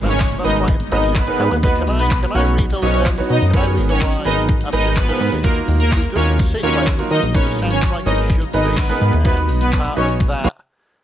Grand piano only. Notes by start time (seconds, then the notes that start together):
Already playing: B3 D#4 G#4 A#4 B4
0.44 B3 D#4 G#4 A#4 B4
0.92 B3 D#4 G#4 A#4 B4
1.27 B3 D#4 G#4 A#4 B4
1.63 B3 D#4 F#4 B4 D#5
2.35 B3 D#4 F#4 B4 F#5
2.82 B3 D#4 F#4 B4 D#5
3.18 B3 D#4 F#4 B4 C#5
3.53 B3 D#4 G#4 A#4 B4
4.25 B3 D#4 G#4 A#4 B4
4.73 B3 D#4 G#4 A#4 B4
5.08 B3 D#4 G#4 A#4 B4
5.44 A#3 D#4 F4 F#4 A#4
6.15 A#3 D#4 F4 F#4 A#4
6.63 A#3 D#4 F4 F#4 A#4
6.99 A#3 D#4 F4 F#4 A#4
7.34 B3 D#4 G#4 A#4 B4
8.06 B3 D#4 G#4 A#4 C#5
8.54 B3 D#4 G#4 A#4 B4
8.89 B3 D#4 G#4 A#4 B4
9.25 B3 D#4 F#4 B4 D#5
9.96 B3 D#4 F#4 B4 D#5
10.44 B3 D#4 F#4 B4 F5